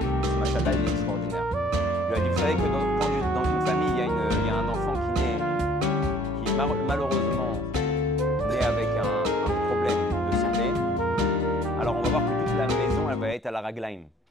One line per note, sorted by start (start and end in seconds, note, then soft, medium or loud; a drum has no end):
0.00 0.83 C2 medium
0.00 0.85 C3 medium
0.00 0.19 D#3 medium
0.00 0.19 A3 medium
0.00 0.20 C4 medium
0.00 0.62 G4 medium
0.00 kick medium
0.00 closed hi-hat soft
0.23 0.62 D#3 soft
0.23 0.62 A3 medium
0.23 0.62 C4 medium
0.23 cross-stick soft
0.23 closed hi-hat soft
0.45 snare soft
0.59 mid tom soft
0.65 1.28 F3 medium
0.65 1.28 A3 medium
0.65 1.28 D4 medium
0.72 floor tom medium
0.86 1.47 A#1 medium
0.86 1.70 A#2 soft
0.86 kick medium
0.86 cross-stick medium
0.86 closed hi-hat soft
1.08 closed hi-hat soft
1.30 1.55 A#4 medium
1.30 closed hi-hat soft
1.51 1.71 F2 medium
1.51 2.18 D5 medium
1.51 kick soft
1.51 closed hi-hat soft
1.72 2.13 F2 medium
1.72 2.57 F2 medium
1.72 2.01 F3 soft
1.72 2.01 A3 soft
1.72 2.01 D4 medium
1.72 kick medium
1.72 cross-stick medium
1.72 closed hi-hat soft
1.94 closed hi-hat soft
2.15 2.56 F2 medium
2.15 2.34 F3 soft
2.15 2.34 A3 soft
2.15 2.34 D4 medium
2.15 2.39 C5 medium
2.15 closed hi-hat soft
2.36 2.98 F#3 medium
2.36 2.98 C4 medium
2.36 2.98 F4 medium
2.36 2.58 A#4 medium
2.36 kick soft
2.36 cross-stick medium
2.36 closed hi-hat soft
2.58 3.19 G#1 medium
2.58 3.43 G#2 medium
2.58 3.23 G#4 medium
2.58 kick medium
2.58 closed hi-hat soft
2.80 closed hi-hat soft
3.01 3.62 F#3 medium
3.01 3.63 C4 medium
3.01 cross-stick medium
3.01 closed hi-hat soft
3.21 3.43 D#2 medium
3.21 4.08 F#4 medium
3.21 kick soft
3.21 closed hi-hat soft
3.44 3.84 D#2 medium
3.44 4.28 D#3 medium
3.44 kick medium
3.44 closed hi-hat soft
3.65 4.27 F#3 medium
3.65 4.27 C4 medium
3.65 cross-stick soft
3.65 closed hi-hat soft
3.87 4.27 D#2 medium
3.87 closed hi-hat soft
4.07 4.50 A#4 medium
4.07 kick soft
4.07 closed hi-hat soft
4.30 4.91 G1 medium
4.30 5.14 G2 medium
4.30 4.88 F3 medium
4.30 4.88 A#3 soft
4.30 4.88 D4 medium
4.30 kick medium
4.30 cross-stick medium
4.30 closed hi-hat soft
4.51 4.76 A#4 medium
4.51 closed hi-hat soft
4.74 4.96 G4 medium
4.74 closed hi-hat soft
4.95 5.15 D2 medium
4.95 5.38 F4 medium
4.95 kick soft
4.95 closed hi-hat soft
5.16 5.56 D2 medium
5.16 6.00 D3 medium
5.16 5.59 F3 medium
5.16 5.59 A#3 medium
5.16 5.59 D4 medium
5.16 kick medium
5.16 cross-stick medium
5.16 closed hi-hat soft
5.38 5.82 F4 medium
5.38 closed hi-hat soft
5.59 5.99 D2 medium
5.59 closed hi-hat soft
5.81 6.42 G3 medium
5.81 6.42 C#4 medium
5.81 6.43 E4 medium
5.81 6.18 G4 medium
5.81 kick soft
5.81 cross-stick medium
5.81 closed hi-hat soft
6.02 6.63 A1 medium
6.02 6.86 A2 soft
6.02 kick soft
6.02 closed hi-hat soft
6.24 closed hi-hat soft
6.46 6.88 G3 soft
6.46 6.88 C#4 medium
6.46 6.89 E4 medium
6.46 6.91 A4 medium
6.46 cross-stick medium
6.46 closed hi-hat soft
6.67 6.87 E2 medium
6.67 kick soft
6.67 closed hi-hat soft
6.88 7.29 E2 medium
6.88 7.72 E3 medium
6.88 7.53 C#5 medium
6.88 kick medium
6.88 closed hi-hat soft
7.11 7.71 G3 soft
7.11 7.72 C#4 soft
7.11 7.72 E4 medium
7.11 cross-stick soft
7.11 closed hi-hat soft
7.31 7.71 A1 medium
7.31 closed hi-hat soft
7.53 kick soft
7.53 closed hi-hat soft
7.74 8.35 D2 medium
7.74 8.58 D3 soft
7.74 8.32 C4 medium
7.74 8.32 F4 soft
7.74 8.32 A4 medium
7.74 kick medium
7.74 cross-stick medium
7.74 closed hi-hat soft
7.96 closed hi-hat soft
8.18 8.42 C5 medium
8.18 closed hi-hat soft
8.39 8.59 A1 medium
8.39 9.05 D5 medium
8.39 kick soft
8.39 closed hi-hat soft
8.60 9.00 A1 medium
8.60 9.44 A2 soft
8.60 9.00 C4 medium
8.60 9.00 F4 soft
8.60 9.00 A4 medium
8.60 kick medium
8.60 cross-stick medium
8.60 closed hi-hat soft
8.82 closed hi-hat soft
9.03 9.43 A1 medium
9.03 9.21 C4 soft
9.03 9.22 F4 soft
9.03 9.22 A4 medium
9.03 9.27 C5 medium
9.03 closed hi-hat soft
9.25 9.86 C4 medium
9.25 9.86 D#4 medium
9.25 9.86 G#4 medium
9.25 9.47 A#4 medium
9.25 kick soft
9.25 cross-stick medium
9.25 closed hi-hat soft
9.46 10.07 F2 medium
9.46 10.30 F3 medium
9.46 10.14 G#4 medium
9.46 kick soft
9.46 closed hi-hat soft
9.68 closed hi-hat soft
9.88 10.18 C4 medium
9.88 10.18 D#4 soft
9.88 10.18 G#4 medium
9.88 cross-stick medium
9.88 closed hi-hat soft
10.10 10.30 F2 medium
10.10 10.97 F4 medium
10.10 kick soft
10.10 closed hi-hat soft
10.32 10.72 A#1 medium
10.32 11.16 A#2 medium
10.32 10.50 G#3 medium
10.32 10.50 D4 medium
10.32 10.50 F4 medium
10.32 kick medium
10.32 closed hi-hat soft
10.53 11.15 G#3 medium
10.53 11.15 D4 medium
10.53 11.15 F4 medium
10.53 cross-stick soft
10.53 closed hi-hat soft
10.75 11.15 F2 medium
10.75 closed hi-hat soft
10.96 11.37 A#4 medium
10.96 kick soft
10.96 closed hi-hat soft
11.18 11.78 D#2 medium
11.18 12.02 D#3 medium
11.18 12.01 G3 medium
11.18 12.01 D4 medium
11.18 12.01 F4 medium
11.18 kick medium
11.18 cross-stick medium
11.18 closed hi-hat soft
11.40 11.61 A#4 medium
11.40 closed hi-hat soft
11.61 11.87 G4 medium
11.61 closed hi-hat soft
11.82 12.02 A#1 medium
11.82 12.29 F4 medium
11.82 kick soft
11.82 closed hi-hat soft
12.04 12.44 A#1 medium
12.04 12.88 A#2 medium
12.04 12.44 G3 medium
12.04 12.44 D4 medium
12.04 12.44 F4 medium
12.04 kick medium
12.04 cross-stick medium
12.04 closed hi-hat soft
12.27 12.72 G4 medium
12.27 closed hi-hat soft
12.46 12.87 A#1 medium
12.46 12.65 G3 soft
12.46 12.65 D4 soft
12.46 12.66 F4 soft
12.46 closed hi-hat soft
12.69 13.30 C4 medium
12.69 13.30 F#4 medium
12.69 13.07 G#4 medium
12.69 13.30 A#4 medium
12.69 kick soft
12.69 cross-stick medium
12.69 closed hi-hat soft
12.90 13.33 G#1 medium
12.90 13.33 G#3 medium
12.90 kick medium
12.90 closed hi-hat soft
13.12 closed hi-hat soft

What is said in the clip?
Et ce machal-là, il est extraordinaire. Il lui a dit, vous savez que dans, quand dans une famille, il y, a une, il y, a un enfant qui naît, qui est malheureusement né avec un, un, problème de santé, alors on va voir que toute la maison, elle va être à la ragline